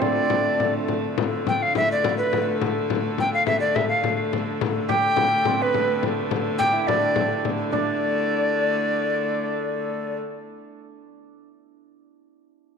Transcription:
Already playing: hurdy-gurdy D3 A3, hammered dulcimer C4 F4
0.01 hammered dulcimer D4, recorder D5, frame drum
0.16 frame drum
0.30 frame drum
0.60 frame drum
0.88 hurdy-gurdy D3 A3, frame drum
1.18 frame drum
1.47 recorder G5, frame drum
1.62 recorder F5
1.75 recorder E5, frame drum
1.92 recorder D5
2.04 frame drum
2.18 recorder B4
2.33 frame drum
2.61 frame drum
2.90 frame drum
3.18 recorder G5, frame drum
3.34 recorder F5
3.47 recorder E5, frame drum
3.60 recorder D5
3.75 recorder E5, frame drum
3.89 recorder F5
4.04 frame drum
4.32 hurdy-gurdy D3 A3, frame drum
4.61 frame drum
4.89 hammered dulcimer G4, recorder G5, frame drum
5.17 frame drum
5.45 hammered dulcimer C4, frame drum
5.60 hammered dulcimer B3, recorder B4
5.74 frame drum
6.03 frame drum
6.31 frame drum
6.59 hammered dulcimer G4, recorder G5, frame drum
6.72 hammered dulcimer E4
6.87 hammered dulcimer D4, recorder D5, frame drum
7.01 frame drum
7.16 frame drum
7.30 frame drum
7.45 frame drum
7.70 hurdy-gurdy D3 A3, hammered dulcimer D4, recorder D5, frame drum

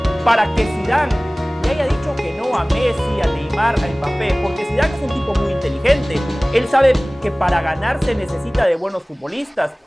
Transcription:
Already playing: string section A#2 D#3 F#3 F5, grand piano D#3 D#4 F4 F#4 A#4 C#5, clean electric guitar C#5
0.05 picked electric bass D#2, grand piano D#4 F4 F#4 C#5, kick, ride, tambourine
0.18 snare
0.30 grand piano D#4 F4 F#4 A#4, clean electric guitar A#4, ride, tambourine
0.45 picked electric bass D#2
0.57 picked electric bass D#2, grand piano D#4 F4 F#4 A#4, clean electric guitar F#4, kick, snare, ride, tambourine
0.84 picked electric bass D#2, grand piano D#4 F4 F#4 A#4, floor tom, ride, tambourine
0.98 floor tom, ride
1.10 picked electric bass D#2, grand piano D#4 F4 F#4 A#4, kick, ride, tambourine
1.36 picked electric bass D#2, grand piano D#4 F4 F#4 A#4, ride, tambourine
1.62 picked electric bass D#2, grand piano D#4 F4 F#4 A#4, kick, snare, ride, tambourine
1.88 picked electric bass C#2, grand piano C#3 C#4 F4 G#4 C#5, string section C#3 G#3, kick, floor tom, ride, tambourine
1.92 string section F3
2.18 clean electric guitar G#4, ride, tambourine
2.42 grand piano C#4 F4 G#4 C#5, ride, tambourine
2.58 picked electric bass C#2
2.69 picked electric bass C#2, grand piano C#4 F4 G#4 D#5, clean electric guitar C#5, kick, snare, ride, tambourine
2.95 picked electric bass C#2, grand piano C#4 F4 G#4 C#5, floor tom, ride
2.99 clean electric guitar B4
3.11 floor tom
3.23 picked electric bass C#2, grand piano C#4 F4 G#4 A#4, kick, ride, tambourine
3.27 clean electric guitar A#4
3.49 picked electric bass C#2, grand piano C#4 F4 G#4 C#5, ride, tambourine
3.54 clean electric guitar G#4
3.75 picked electric bass C#2, grand piano C#4 F4 G#4 C#5, kick, snare, ride, tambourine
3.91 floor tom
4.03 picked electric bass C#2, grand piano C#3 C#4 F4 G#4 A#4, floor tom, ride, tambourine
4.07 clean electric guitar F#4
4.28 picked electric bass C#2, grand piano C#4 F4 G#4 C#5, clean electric guitar F4, kick, ride, tambourine
4.43 snare
4.56 grand piano C#4 F4 G#4 C#5, clean electric guitar G#4, ride, tambourine
4.69 picked electric bass C#2
4.81 picked electric bass C#2, grand piano C#4 F4 G#4 C#5, kick, snare, ride, tambourine
4.96 ride
5.08 picked electric bass C#2, grand piano C#4 F4 G#4 C#5, clean electric guitar C#5, floor tom, ride, tambourine
5.21 floor tom
5.34 picked electric bass C#2, grand piano C#4 F4 G#4 C#5, kick, ride, tambourine
5.61 picked electric bass C#2, grand piano C#4 F4 G#4 C#5, ride, tambourine
5.88 picked electric bass C#2, grand piano C#4 F4 G#4 C#5, kick, snare, tambourine
6.01 snare
6.14 picked electric bass C#2, grand piano C#4 F4 G#4 B4, snare, tambourine
6.28 snare
6.41 picked electric bass C#2, grand piano C#3 C#4 F4 G#4 C#5, string section C#3 F3 G#3 F4, kick, crash
6.68 grand piano C#4 F4 G#4 C#5, closed hi-hat
6.81 picked electric bass C#2
6.94 picked electric bass C#2, grand piano C#4 F4 G#4 C#5, kick, snare, closed hi-hat
7.21 picked electric bass C#2, grand piano C#4 F4 G#4 C#5, closed hi-hat
7.47 picked electric bass C#2, grand piano C#4 F4 G#4 C#5, kick, closed hi-hat
7.74 picked electric bass C#2, grand piano C#4 F4 G#4 B4, closed hi-hat
8.02 picked electric bass C#2, grand piano C#4 F4 G#4 B4, kick, snare, closed hi-hat
8.15 floor tom
8.27 picked electric bass C#2, grand piano C#4 F4 G#4 C#5, closed hi-hat
8.54 picked electric bass C#2, grand piano C#3 C#4 F4 G#4 B4, string section D#4, kick, closed hi-hat

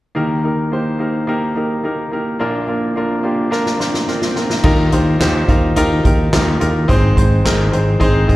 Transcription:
0.15 grand piano D#2 D#3 A#3 D#4 G4 A#4
0.43 grand piano A#3 D#4 G4 A#4
0.72 grand piano A#3 D#4 G4 C5
0.99 grand piano A#3 D#4 G4 A#4
1.27 grand piano A#3 D#4 G4 A#4
1.56 grand piano A#3 D#4 G4 A#4
1.83 grand piano A#3 D#4 G4 A#4
2.12 grand piano A#3 D#4 G4 A#4
2.39 grand piano A#1 A#2 A#3 D4 F4 A#4, swell
2.68 grand piano A#3 D4 F4 A#4
2.96 grand piano A#3 D4 F4 A#4
3.23 grand piano A#3 D4 F4 G4 C6
3.51 grand piano A#3 D4 F4 A#4 A#5, snare
3.66 snare
3.78 grand piano A#3 D4 F4 A#4, snare
3.94 snare
4.07 grand piano A#3 D4 F4 A#4 F5, snare
4.22 snare
4.35 grand piano A#3 D4 F4 A#4, snare
4.50 snare
4.63 fingered electric bass D#2, grand piano D#3 D#4 F4 G4 A#4, kick, crash
4.91 fingered electric bass D#2, grand piano D#4 F4 G4 C5, closed hi-hat
5.19 fingered electric bass D#2, grand piano D#4 F4 G4 C5, snare, clap, closed hi-hat
5.48 fingered electric bass D#2, grand piano D#4 F4 G4 A#4, kick, closed hi-hat
5.76 fingered electric bass D#2, grand piano D#4 F4 G4 A#4, closed hi-hat
6.04 fingered electric bass D#2, grand piano D#4 F4 G4 A#4, kick, closed hi-hat
6.33 fingered electric bass D#2, grand piano D#4 F4 G4 A#4, snare, clap, closed hi-hat
6.60 fingered electric bass D#2, grand piano D#4 F4 G4 A#4, closed hi-hat
6.88 fingered electric bass G#1, grand piano G#2 C4 D#4 G#4 C5, kick, closed hi-hat
7.17 fingered electric bass G#1, grand piano C4 D#4 G#4 C5, kick, closed hi-hat
7.45 fingered electric bass G#1, grand piano C4 D#4 G#4 A#4, snare, clap, closed hi-hat
7.72 fingered electric bass G#1, grand piano C4 D#4 G#4 C5, closed hi-hat
8.00 fingered electric bass G#1, grand piano C4 D#4 G#4 C5, kick, closed hi-hat
8.27 fingered electric bass G#1, grand piano C4 D#4 G#4 D#5, kick, closed hi-hat

